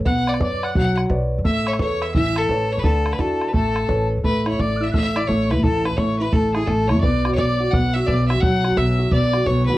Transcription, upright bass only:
X:1
M:4/4
L:1/16
Q:"Swing" 1/4=172
K:A
V:1 name="Upright bass" clef=bass
B,,,4 F,,4 B,,,4 B,,,3 F,, | A,,,4 E,,4 A,,,4 A,,,3 E,, | D,,4 E,,4 A,,,4 A,,,3 E,, | A,,,4 A,,,4 A,,,4 A,,,3 E,, |
A,,,4 A,,,4 A,,,4 A,,,3 F,, | B,,,4 B,,,4 B,,,4 B,,,3 F,, | B,,,4 B,,,4 B,,,4 B,,,3 z |]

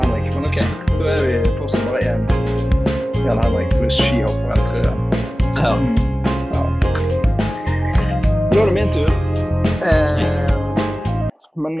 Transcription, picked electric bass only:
X:1
M:4/4
L:1/16
Q:1/4=106
K:Fm
V:1 name="Picked electric bass" clef=bass
F,,,3 F,,,2 z F,,,4 G,,,4 =A,,,2 | B,,,3 D,,2 z B,,,2 F,,2 D,,2 C,,2 =A,,,2 | B,,,3 B,,,2 z B,,,4 C,,4 =E,,,2 | F,,,3 A,,,2 z F,,,2 C,,2 A,,,2 G,,,2 =E,,,2 |
F,,,3 F,,,2 z F,,,4 G,,,4 =A,,,2 |]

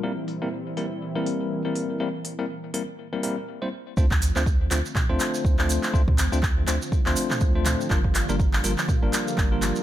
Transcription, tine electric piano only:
X:1
M:4/4
L:1/16
Q:"Swing 16ths" 1/4=122
K:Dm
V:1 name="Tine electric piano"
[G,B,CEB] z2 [G,B,CEB] z2 [G,B,CEB] z2 [G,B,CEB]4 [G,B,CEB]3 | [G,B,CEB] z2 [G,B,CEB] z2 [G,B,CEB] z2 [G,B,CEB] [G,B,CEB] z2 [G,B,CEc] z2 | [A,CDFc] z2 [A,CDFc] z2 [A,CDFc] z2 [A,CDFc]4 [A,CDFc]3 | [A,CDFc] z2 [A,CDFc] z2 [A,CDFc] z2 [A,CDFc]4 [A,CDFc]3 |
[G,B,DFB] z2 [G,B,DFB] z2 [G,B,DFB] z2 [G,B,DFB]4 [G,B,DFB]3 |]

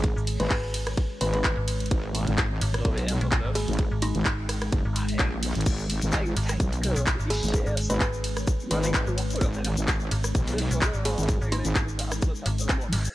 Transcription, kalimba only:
X:1
M:4/4
L:1/16
Q:"Swing 16ths" 1/4=128
K:G#m
V:1 name="Kalimba"
z3 B B z4 z B B z4 | z12 z2 G2 | z2 D3 z8 z3 | z12 z2 G2 |
z3 B B z4 z B B z4 | z12 z2 G2 | z2 D3 z8 z3 |]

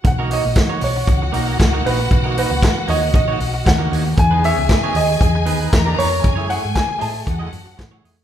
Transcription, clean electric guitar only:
X:1
M:4/4
L:1/16
Q:"Swing 16ths" 1/4=116
K:B
V:1 name="Clean electric guitar"
z [A,DFA] [A,DFc] z2 [A,DFc]2 z3 [A,DFA] [A,DFA] z [A,DFA] [A,DFA] z | z [A,DFA] [A,DFA] z3 [A,DFc]2 z [A,DFc]2 z2 [A,DFA] [A,DFc] z | z [B,DGB] [B,DGc] z2 [B,DGc]2 z3 [B,DGB] [B,DGB] z [B,DGB] [B,DGB] z | z [=A,EGc] [A,EGc] z3 [A,EGd]2 z [A,EGd]2 z2 [A,EGc] [A,EGd] z |]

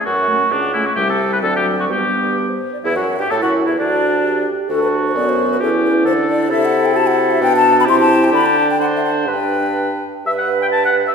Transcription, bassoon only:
X:1
M:2/4
L:1/16
Q:1/4=130
K:F#m
V:1 name="Bassoon" clef=bass
F,,4 C,,4 | [K:G] C,,4 D,,4 | G,,6 z2 | E,, F,,2 G,, A,, F,,2 E,, |
D,,6 z2 | D,,4 F,,4 | E,,4 D,4 | C,8 |
B,,4 C,4 | D,8 | G,,6 z2 | G,,8 |]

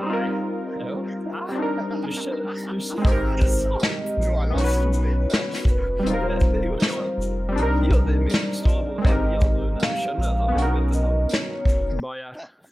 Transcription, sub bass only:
X:1
M:4/4
L:1/8
Q:"Swing 16ths" 1/4=80
K:Ablyd
V:1 name="Sub bass" clef=bass
z8 | A,,,2 z B,,, =B,,,2 z F,,, | E,,,2 z F,,, C,, C,, z2 | A,,,2 z B,,, =B,,,2 z F,,, |]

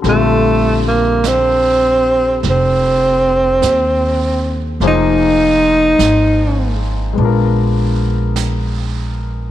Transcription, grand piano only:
X:1
M:4/4
L:1/8
Q:"Swing" 1/4=51
K:Bb
V:1 name="Grand piano"
[D,G,CFA]8 | [F,B,E_Ac]4 [_A,_CDFB]4 |]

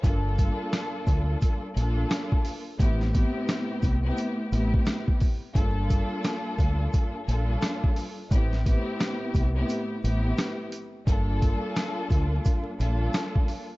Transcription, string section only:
X:1
M:4/4
L:1/16
Q:"Swing 16ths" 1/4=87
K:Gdor
V:1 name="String section"
[G,,B,DFA]8- [G,,B,DFA] z [G,,B,DFA]4- [G,,B,DFA] z | [A,,=B,CEG]2 [A,,B,CEG]4- [A,,B,CEG] [A,,B,CEG]3 [A,,B,CEG]4 z2 | [G,,B,DFA]8- [G,,B,DFA] z [G,,B,DFA]4- [G,,B,DFA] z | [A,,=B,CEG]2 [A,,B,CEG]4- [A,,B,CEG] [A,,B,CEG]3 [A,,B,CEG]4 z2 |
[G,,B,DFA]8- [G,,B,DFA] z [G,,B,DFA]4- [G,,B,DFA] z |]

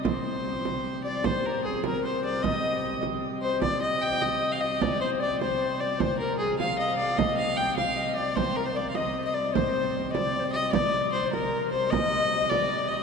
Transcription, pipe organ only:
X:1
M:6/8
L:1/8
Q:3/8=101
K:Cm
V:1 name="Pipe organ" clef=bass
[C,G,]6 | [C,G,]6- | [C,G,]6- | [C,G,]6- |
[C,G,]6 | [C,G,]6- | [C,G,]6- | [C,G,]6- |
[C,G,]6 | [C,G,]6- | [C,G,]6 |]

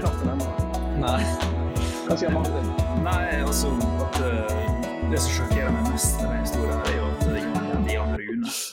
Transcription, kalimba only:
X:1
M:4/4
L:1/8
Q:"Swing 16ths" 1/4=88
K:Emix
V:1 name="Kalimba"
e' e f e d e' e f | e d e' e f e d e' | e f e d e' e f e |]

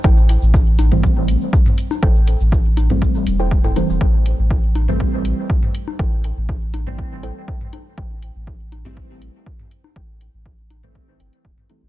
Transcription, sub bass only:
X:1
M:4/4
L:1/16
Q:1/4=121
K:Am
V:1 name="Sub bass" clef=bass
A,,,3 A,,,8 z4 z | A,,,3 A,,,6- A,,, E,,,4- E,,, E,,, | A,,,3 A,,,8 z4 z | A,,,3 A,,,8 z4 z |
A,,,3 A,,,8 z4 z | A,,,3 A,,,6- A,,, G,,, z E,,, z2 A,,, |]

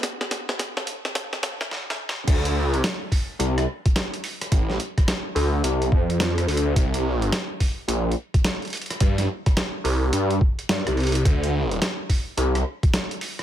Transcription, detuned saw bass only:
X:1
M:4/4
L:1/16
Q:"Swing 16ths" 1/4=107
K:Dphr
V:1 name="Detuned saw bass" clef=bass
z16 | D,,4 z4 C,,2 z6 | A,,,2 z4 D,,2 C,,2 F,,2 F,,2 D,,2 | C,,4 z4 B,,,2 z6 |
G,,2 z4 C,,2 G,,2 z2 G,, C,,3 | D,,4 z4 C,,2 z6 |]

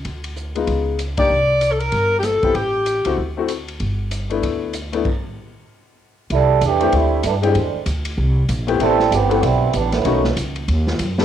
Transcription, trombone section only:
X:1
M:4/4
L:1/8
Q:"Swing" 1/4=192
K:G
V:1 name="Trombone section"
z8 | z8 | z8 | z8 |
z8 | [K:C] [G,DEA]2 [E,A,DG]2 [G,A,DE]2 [E,G,A,D] [D,G,_A,C]- | [D,G,_A,C]2 z6 | [G,CEA]2 [E,B,CG]2 [G,B,CE]2 [E,G,B,D] [_E,^F,A,B,]- |
[_E,^F,A,B,]2 z6 |]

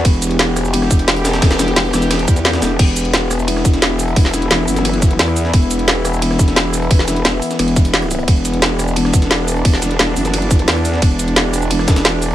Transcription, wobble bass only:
X:1
M:4/4
L:1/8
Q:1/4=175
K:Em
V:1 name="Wobble bass" clef=bass
E,,,8 | E,,,2 E,,, E,,,2 E,,2 E,,, | E,,,8 | E,,,2 E,,, F,,,3 E,,2 |
E,,,8 | E,,,2 E,,, z E,,,4 | E,,,8 | E,,,2 E,,, F,,,3 E,,2 |
E,,,8 |]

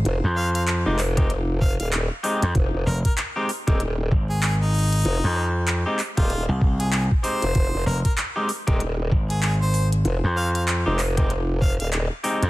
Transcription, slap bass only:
X:1
M:4/4
L:1/16
Q:"Swing 16ths" 1/4=96
K:Fm
V:1 name="Slap bass" clef=bass
z F,,4 z8 z2 F,, | z2 F,,, z6 z A,,,6 | z F,,4 z4 C,,4 z3 | z2 F,,, z6 z A,,,6 |
z F,,4 z8 z2 F,, |]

